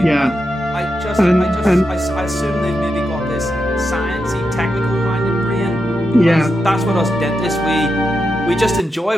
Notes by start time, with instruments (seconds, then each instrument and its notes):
Already playing: double bass section D2, harp D3, cello section D3, french horn section A3 D4, violin section A4 F5, oboe F5
0.25 harp A3
0.52 harp D4
0.79 harp A4
1.04 harp D4, oboe E5, violin section E5
1.33 harp A4
1.59 harp D4
1.85 harp A3
2.10 harp D3, violin section F4 D5, viola section F4, oboe D5
2.38 harp D4
2.65 harp A3
2.92 harp A4
3.19 double bass section C2, cello section C3, harp D4, violin section F4 C5, viola section G4, oboe C5
3.47 harp A4
3.70 harp D4, violin section A4, viola section A4
3.98 harp A3
4.21 double bass section A#1, cello section A#2, harp A#2, french horn section G3 D4, violin section G4 A#4, viola section G4, oboe A#4
4.49 harp G3
4.74 harp A#3
5.00 harp D4
5.23 viola section F4, violin section G4, harp G4
5.51 harp D4
5.77 harp A#3, viola section E4
6.03 harp G3
6.30 harp A#2, violin section A#4
6.59 harp A#3
6.86 harp G3, violin section D5, oboe D5
7.17 harp D4
7.44 viola section D4, harp G4, violin section A#4 G5, oboe G5
7.72 harp D4
7.97 harp A#3
8.23 harp G3
8.47 double bass section A#1, harp A#2, cello section A#2, french horn section G3 D4, violin section D4 A#5, viola section G4, oboe A#5
8.73 harp A#3